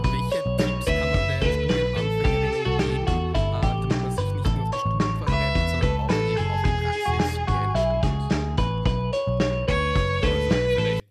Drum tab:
HH |xxxxxxxx|xxxxxxxx|xxxxxxxx|xxxxxxxx|
SD |--o--oo-|--o---o-|--o---o-|--o--oo-|
BD |o--ooo--|o--ooo--|o--ooo--|o--o-o-o|

HH |xxxxxxxo|
SD |--o--oo-|
BD |o--ooo--|